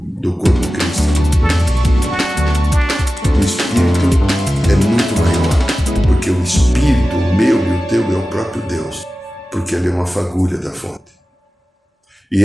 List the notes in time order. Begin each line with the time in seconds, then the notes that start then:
0.43 B1 F#3 A3 B3 D4 D5 A5 C#6, kick, closed hi-hat, ride
0.48 F#4
0.54 snare
0.63 snare, closed hi-hat, ride, shaker
0.80 snare, closed hi-hat, ride
0.89 snare, shaker
0.95 D2 F#3 A3 B3 D4, snare, closed hi-hat, ride, shaker
1.00 F#4
1.07 snare
1.15 closed hi-hat, ride
1.25 shaker
1.32 kick, closed hi-hat, ride, shaker
1.42 E2 A4
1.50 snare, closed hi-hat, open hi-hat
1.59 closed hi-hat, shaker
1.67 B1, closed hi-hat, ride, shaker
1.77 closed hi-hat
1.82 F#3 A3 B3 D4, kick, closed hi-hat, ride
1.87 F#4
2.02 snare, closed hi-hat, ride, shaker
2.11 F#4, snare
2.19 snare, closed hi-hat, ride
2.29 snare, shaker
2.35 D2 F#3 A3 B3 D4, closed hi-hat, ride, shaker
2.39 F#4
2.47 snare
2.55 closed hi-hat, ride
2.64 shaker
2.72 D4, kick, closed hi-hat, ride, shaker
2.81 ride
2.90 snare, closed hi-hat, ride
2.99 kick, snare, closed hi-hat, shaker
3.07 closed hi-hat, ride, shaker
3.17 closed hi-hat, ride
3.22 D2 A3 C4 D4 F4 E5 F5 C6, kick, closed hi-hat, ride
3.27 A4
3.33 snare
3.42 snare, closed hi-hat, ride, shaker
3.58 snare, closed hi-hat, ride
3.69 snare, shaker
3.75 F2 A3 C4 D4 F4, snare, closed hi-hat, ride, shaker
3.79 A4
3.86 snare
3.94 closed hi-hat, ride
4.04 shaker
4.12 kick, closed hi-hat, ride, shaker
4.21 G2
4.28 snare, closed hi-hat, open hi-hat
4.39 closed hi-hat, shaker
4.46 C#2 D#5 B5, closed hi-hat, ride, shaker
4.56 closed hi-hat
4.62 G#3 B3 C#4 E4, kick, closed hi-hat, ride
4.66 G#4
4.81 snare, closed hi-hat, ride, shaker
4.91 snare
4.99 snare, closed hi-hat, ride
5.08 snare, shaker
5.14 E2 G#3 B3 C#4 E4, closed hi-hat, ride, shaker
5.19 G#4
5.26 snare
5.34 snare, closed hi-hat, ride
5.43 snare, ride, shaker
5.51 kick, snare, closed hi-hat, ride, shaker
5.60 snare, ride
5.69 snare, closed hi-hat, ride
5.78 kick, snare, closed hi-hat, shaker
5.85 G#3 B3 C#4 E4 G#4, closed hi-hat, ride, shaker
5.95 G#1, closed hi-hat, ride
6.00 B1 F#3 A3 B3 C#5 D5 A5, kick
6.05 D4 F#4
6.53 B1 F#3 A3 B3, kick
6.58 D4 F#4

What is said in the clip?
do corpo crístico. O espírito é muito maior porque o espírito, o meu e o teu, é o próprio Deus, porque ele é uma fagulha da fonte. E